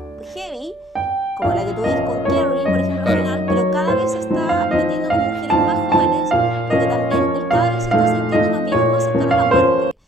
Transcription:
<<
  \new Staff \with { instrumentName = "Upright piano" } { \time 3/4 \key g \dorian \tempo 4 = 147 d''2 g''4 | \key bes \minor f''4 ees''4 des''4 | ees''4 ees''4 des''4 | c''4. f''8 ees''4 |
f''4 a''4 a''4 | f''4 ees''4 des''4 | f''4 f''4 ees''4 | des''4. f''8 c''4 | }
  \new Staff \with { instrumentName = "Upright piano" } { \time 3/4 \key g \dorian r2. | \key bes \minor bes,,4 <f bes des'>4 <f bes des'>4 | ges,4 <ges bes ees'>4 <ges bes ees'>4 | a,4 <f c' ees'>4 <f c' ees'>4 |
a,4 <f c' ees'>4 <f c' ees'>4 | bes,4 <f bes des'>4 <f bes des'>4 | bes,4 <f a ees'>4 <f a ees'>4 | bes,4 <f bes des'>4 <f bes des'>4 | }
>>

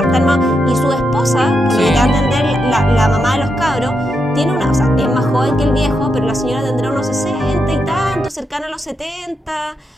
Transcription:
<<
  \new Staff \with { instrumentName = "Pipe organ" } { \time 3/4 \key g \phrygian \tempo 4 = 65 << { c''4. aes''8 g''16 b''16 aes''16 g''16 | f''4. d''8 c''16 bes'16 aes'16 g'16 | aes'4. c''8 d''8 f''16 ees''16 | } \\ { <c' f'>2 <b d'>4 | <b d'>2 <c' ees'>4 | <c' ees'>2 <b g'>4 | } >> }
  \new Staff \with { instrumentName = "Pipe organ" } { \clef bass \time 3/4 \key g \phrygian <f, f>8 d8 bes,8 aes,8 <g,, g,>8 b,8 | <g,, g,>8 aes,8 b,8 d8 <c, c>8 bes,8 | <aes,, aes,>8 c8 bes,8 aes,8 <g,, g,>8 b,8 | }
>>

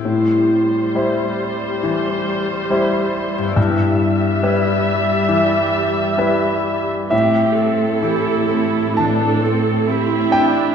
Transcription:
<<
  \new Staff \with { instrumentName = "Grand piano" } { \time 4/4 \key a \minor \tempo 4 = 67 r1 | r1 | e''2 a''4. g''8 | }
  \new Staff \with { instrumentName = "Grand piano" } { \clef bass \time 4/4 \key a \minor a,4 <g e' c''>4 e4 <g e' c''>4 | g,4 <g e' b'>4 e4 <g e' b'>4 | a,4 e2. | }
  \new Staff \with { instrumentName = "Viola section" } { \time 4/4 \key a \minor << { g1 | g1 | g'8 a'4. a'4 e'4 | } \\ { c''1 | e''1 | c'4 e'8 e'8 d'8 c'8 c'8 d'8 | } >> }
  \new Staff \with { instrumentName = "Harp" } { \time 4/4 \key a \minor << { <a, c' e' g'>1 | <g, b e' g'>1~ | <g, b e' g'>1 | } \\ { r1 | r1 | a,8 c'8 g'8 c'8 e8 c'8 g'8 c'8 | } >> }
  \new Staff \with { instrumentName = "Cello section" } { \clef bass \time 4/4 \key a \minor r1 | r1 | a,1 | }
>>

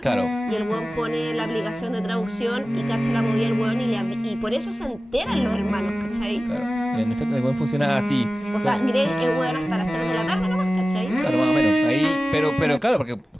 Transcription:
\new Staff \with { instrumentName = "Cello" } { \clef bass \time 3/4 \key gis \minor \tempo 4 = 71 << { b8 gis16 e16 dis8 e8 fis8 gis8 | ais2~ ais8 r8 | g8 gis8 ais8 b8 ais4 | gis8. gis8. e8 dis16 fis16 e8 |
fis4 dis'4 cis'8. b16 | } \\ { r2. | cis4. r4. | dis,8 r2 r8 | r2. |
r2. | } >> }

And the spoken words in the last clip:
Claro. Y el weón pone la aplicación de traducción y cacha la movida el weón y, le y por eso se enteran los hermanos, ¿cachai? Claro. En efecto, el weón funciona así. O sea, Como- Greg es weón hasta las 3 de la tarde nomás, ¿cachai? claro, más o menos. Ahí, pero, pero claro, porque